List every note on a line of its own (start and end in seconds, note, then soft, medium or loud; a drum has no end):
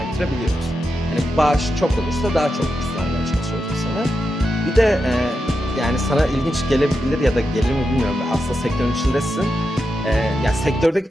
0.00 0.46 B1 medium
0.00 0.48 B1 medium
0.00 0.46 F#2 medium
0.00 0.47 B2 medium
0.00 0.47 F#3 medium
0.00 0.49 F#3 medium
0.00 0.47 A3 medium
0.00 0.49 A3 medium
0.00 0.47 D4 medium
0.12 0.35 B0 medium
0.12 0.49 B2 medium
0.12 closed hi-hat medium
0.47 0.70 E1 medium
0.47 1.89 E2 medium
0.47 1.92 E2 medium
0.47 1.89 B2 medium
0.47 1.90 E3 medium
0.47 1.90 G#3 medium
0.47 1.90 B3 medium
0.47 1.90 E4 medium
0.47 kick loud
0.47 closed hi-hat medium
0.83 1.07 E1 medium
0.83 1.92 E4 medium
0.83 closed hi-hat medium
1.18 1.43 E1 medium
1.18 1.92 G#3 medium
1.18 snare loud
1.18 closed hi-hat medium
1.53 1.77 G#1 medium
1.53 kick medium
1.53 closed hi-hat medium
1.57 1.92 B3 medium
1.90 2.36 E1 medium
1.90 3.32 E2 medium
1.90 3.35 E2 medium
1.90 3.32 B2 medium
1.90 3.33 E3 medium
1.90 3.33 G#3 medium
1.90 3.33 B3 medium
1.90 3.33 E4 medium
1.90 2.29 B4 medium
1.90 kick loud
1.90 closed hi-hat medium
2.25 3.35 G#3 medium
2.25 closed hi-hat medium
2.29 2.99 D5 medium
2.62 2.86 E1 medium
2.62 3.36 B3 medium
2.62 snare medium
2.62 closed hi-hat medium
2.80 snare soft
2.98 3.22 E1 medium
2.98 3.36 E3 medium
2.98 3.71 E5 medium
2.98 closed hi-hat medium
3.34 3.57 A1 medium
3.34 4.75 A2 medium
3.34 4.76 A2 medium
3.34 4.76 E3 medium
3.34 4.76 A3 medium
3.34 4.76 C#4 medium
3.34 4.76 E4 medium
3.34 4.77 A4 medium
3.34 kick loud
3.34 closed hi-hat medium
3.68 3.93 A1 medium
3.68 snare soft
3.68 closed hi-hat medium
3.72 4.79 A4 medium
3.72 4.44 E5 medium
4.05 4.28 A1 medium
4.05 4.78 C#4 medium
4.05 snare medium
4.05 closed hi-hat medium
4.40 4.64 A1 medium
4.40 4.78 E4 medium
4.40 kick medium
4.40 closed hi-hat medium
4.45 5.17 F#5 medium
4.75 5.22 B0 medium
4.75 6.18 B1 medium
4.75 6.19 B1 medium
4.75 6.18 F#2 medium
4.75 6.18 B2 medium
4.75 6.19 F#3 medium
4.75 6.19 A3 medium
4.75 kick loud
4.75 closed hi-hat medium
4.80 6.19 D4 medium
5.11 6.20 F#3 medium
5.11 7.24 D5 medium
5.11 closed hi-hat medium
5.48 5.71 B0 medium
5.48 6.20 A3 medium
5.48 snare medium
5.48 closed hi-hat medium
5.67 snare soft
5.83 6.07 B0 medium
5.83 6.21 B2 medium
5.83 closed hi-hat medium
6.19 6.42 E1 medium
6.19 7.60 E2 medium
6.19 7.61 E2 medium
6.19 7.61 B2 medium
6.19 7.61 E3 medium
6.19 7.61 G#3 medium
6.19 7.61 B3 medium
6.19 7.62 E4 medium
6.19 kick loud
6.19 closed hi-hat medium
6.55 6.78 E1 medium
6.55 7.62 E4 medium
6.55 snare soft
6.55 closed hi-hat medium
6.91 7.14 E1 medium
6.91 7.63 G#3 medium
6.91 snare loud
6.91 closed hi-hat medium
7.26 7.49 G#1 medium
7.26 7.63 B3 medium
7.26 kick medium
7.26 closed hi-hat medium
7.61 8.08 E1 medium
7.61 9.03 E2 medium
7.61 9.05 E2 medium
7.61 9.03 B2 medium
7.61 9.04 E3 medium
7.61 9.04 G#3 medium
7.61 9.04 B3 medium
7.61 9.04 E4 medium
7.61 8.00 G#4 medium
7.61 kick loud
7.61 closed hi-hat medium
7.98 9.05 G#3 medium
7.98 8.71 B4 medium
7.98 closed hi-hat medium
8.34 8.57 E1 medium
8.34 9.06 B3 medium
8.34 snare loud
8.34 closed hi-hat medium
8.69 8.92 G#1 medium
8.69 9.05 E3 medium
8.69 9.42 C#5 medium
8.69 closed hi-hat medium
9.04 9.27 A1 medium
9.04 10.46 A2 medium
9.04 10.48 A2 medium
9.04 10.46 E3 medium
9.04 10.46 A3 medium
9.04 10.47 C#4 medium
9.04 10.47 E4 medium
9.04 10.47 A4 medium
9.04 kick loud
9.04 closed hi-hat medium
9.41 9.64 A1 medium
9.41 10.48 A4 medium
9.41 9.76 C#5 medium
9.41 snare soft
9.41 closed hi-hat medium
9.77 10.00 A1 medium
9.77 10.48 C#4 medium
9.77 10.15 B4 medium
9.77 snare medium
9.77 closed hi-hat medium
10.12 10.49 C#2 medium
10.12 10.49 E4 medium
10.12 10.86 A4 medium
10.12 kick medium
10.12 closed hi-hat medium
10.48 10.86 B0 medium
10.48 10.86 B1 medium
10.48 10.86 F#2 medium
10.48 10.86 B2 medium
10.48 10.86 F#3 medium
10.48 10.86 A3 medium
10.48 10.86 D4 medium
10.48 kick loud
10.48 closed hi-hat medium